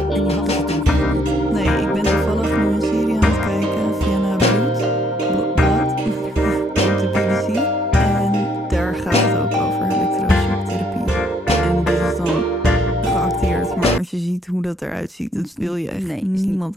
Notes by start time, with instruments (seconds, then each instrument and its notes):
Already playing: fingered electric bass D2, tonewheel organ G3 D4 F4 A#4
0.08 clean electric guitar D4, tine electric piano F4 A4 A#4 D5
0.29 snare
0.47 tine electric piano F4 A4 A#4 D5, snare
0.68 snare
0.85 fingered electric bass C2, clean electric guitar C3 G3 A#3 D#4, tonewheel organ D#3 G3 C4 A#4, tine electric piano D#4 G4 A#4 D5, kick, ride
1.25 tine electric piano D#4 G4 A#4 F5, ride
1.64 clean electric guitar C3 G3 A#3 D#4, tine electric piano D#4 G4 A#4 D#5, kick, ride
2.04 fingered electric bass D#2, clean electric guitar G3 A#3 D#4, tine electric piano D#4 G4 A#4 D5, snare, ride
2.43 clean electric guitar C3 G3 A#3 D#4, tine electric piano D#4 G4 A#4 D#5, ride
2.82 tine electric piano D#4 G4 A#4 D5, ride
3.22 fingered electric bass G2, clean electric guitar C3 G3 A#3 D#4 C5, tine electric piano D#4 G4 A#4 D5, kick, ride
3.61 tine electric piano D#4 G4 A#4 D5, clean electric guitar D#4 C5, ride
4.00 tine electric piano D#4 G4 A#4 D#5, clean electric guitar D#4 C5, kick, ride
4.39 fingered electric bass A#2, clean electric guitar G3 A#3 D#4 C5 F5, tine electric piano D#4 G4 A#4 C5, snare, ride
4.79 tine electric piano D#4 G4 A#4 D5, clean electric guitar C5, ride
4.83 clean electric guitar F5
5.19 tine electric piano D#4 G4 A#4 D5, clean electric guitar C5 F5, ride
5.57 clean electric guitar C3 G3 A#3 D#4, fingered electric bass C3, tonewheel organ G3 C4 D#4 A#4, tine electric piano D#4 G4 A#4 D#5, kick, ride
5.63 clean electric guitar G5
5.97 tine electric piano D#4 G4 A#4 D5, ride
6.35 clean electric guitar C3 G3 A#3 D#4, tine electric piano D#4 G4 A#4 D5, kick, ride
6.74 fingered electric bass G2, clean electric guitar G3 A#3 D#4, tine electric piano D#4 G4 A#4 D5, snare, ride
6.79 clean electric guitar C5
7.14 clean electric guitar C3 G3 A#3 D#4, tine electric piano D#4 G4 A#4 D#5, ride
7.54 tine electric piano D#4 G4 A#4 D5, clean electric guitar F5, ride
7.93 fingered electric bass A#2, clean electric guitar C3 G3 A#3 D#4 G5, tine electric piano D#4 G4 A#4 D5, kick, ride
8.33 tine electric piano D#4 G4 A#4 F5, ride
8.72 tine electric piano D#4 G4 A#4 C5, kick, ride
9.10 fingered electric bass A2, clean electric guitar G3 A#3 D#4 F5, tine electric piano D#4 G4 A#4 D5, snare, ride
9.50 tine electric piano D#4 G4 A#4 D5, clean electric guitar G5, ride
9.89 tine electric piano D#4 G4 A#4 D5, clean electric guitar G5, ride
10.29 fingered electric bass G2, clean electric guitar G2 F3 A#3 D4, tonewheel organ G3 D4 F4 A#4, tine electric piano F4 A4 A#4 D5, kick, ride
10.67 tine electric piano F4 A4 A#4 F5, ride
11.07 clean electric guitar G2 F3 A#3 D4, tine electric piano F4 A4 A#4 C5, kick, snare, ride
11.46 fingered electric bass D2, clean electric guitar F3 A#3 D4, tine electric piano F4 A4 A#4 F5, snare, ride
11.86 clean electric guitar G2 F3 A#3 D4, tine electric piano F4 A4 A#4 D5, ride
12.24 tine electric piano F4 A4 A#4 D5, ride
12.28 clean electric guitar F4 D5
12.64 fingered electric bass A#1, clean electric guitar G2 F3 A#3 D4 D5 F5, tine electric piano F4 A4 A#4 D5, kick, ride
13.03 tine electric piano F4 A4 A#4 F5, clean electric guitar G5, ride
13.42 tine electric piano F4 A4 A#4 D5, kick, ride
13.81 fingered electric bass A1, clean electric guitar F3 A#3 D4, tine electric piano F4 A4 A#4 D5, snare, ride